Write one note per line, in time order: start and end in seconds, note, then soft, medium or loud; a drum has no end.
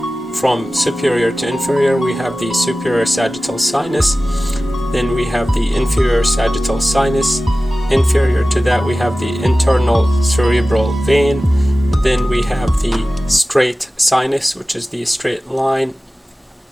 0.03 3.96 F3 medium
0.03 3.96 B3 medium
0.03 3.96 C#4 medium
0.03 3.96 F4 medium
0.03 3.96 G#4 medium
0.03 3.96 C#5 medium
0.03 3.96 B5 medium
0.03 0.73 C#6 loud
0.77 1.48 B5 medium
1.52 1.75 A#5 medium
1.76 2.00 B5 medium
2.02 2.48 C#6 loud
2.50 3.46 B5 medium
4.00 5.45 D#1 loud
4.00 7.93 D#3 medium
4.00 7.93 A#3 medium
4.00 7.93 C#4 medium
4.00 7.93 F#4 medium
4.00 7.93 D#5 medium
4.00 5.96 C#6 medium
4.00 4.70 D#6 loud
4.74 5.44 C#6 medium
5.49 5.87 D#1 loud
5.49 5.72 B5 medium
5.74 5.97 C#6 medium
5.86 5.98 A#1 loud
5.98 7.43 D#1 loud
5.98 6.45 D#6 loud
5.98 7.94 D#6 medium
6.47 7.18 C#6 medium
7.21 7.45 C#6 medium
7.47 7.95 D#1 loud
7.47 7.70 B5 medium
7.71 7.95 A#5 medium
7.96 8.72 C#2 loud
7.96 13.40 C#3 medium
7.96 11.89 G#3 medium
7.96 11.89 B3 medium
7.96 11.89 F4 medium
7.96 11.89 F4 loud
7.96 11.89 C#5 medium
7.96 11.89 B5 medium
7.96 8.67 C#6 loud
8.71 9.41 F2 medium
8.71 9.41 B5 medium
9.45 9.93 C#2 loud
9.45 9.69 A#5 medium
9.70 9.94 B5 medium
9.95 11.40 C#2 loud
9.95 10.41 C#6 loud
10.43 11.39 B5 medium
11.44 11.91 C#2 loud
11.93 12.65 D#1 loud
11.93 13.40 F#3 medium
11.93 13.40 A#3 medium
11.93 13.40 D#4 medium
11.93 13.40 F#4 medium
11.93 13.40 D#5 medium
11.93 13.40 C#6 medium
11.93 12.64 D#6 loud
11.93 kick loud
11.93 closed hi-hat medium
12.18 closed hi-hat medium
12.43 closed hi-hat medium
12.68 13.40 D#1 loud
12.68 13.38 C#6 medium
12.68 kick loud
12.68 closed hi-hat medium
12.92 clap loud
12.92 closed hi-hat medium
13.17 closed hi-hat medium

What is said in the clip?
from superior to inferior. We have the superior sagittal sinus, then we have the inferior sagittal sinus, Inferior to that, we have the internal cerebral vein. Then we have the straight sinus, which is the straight line.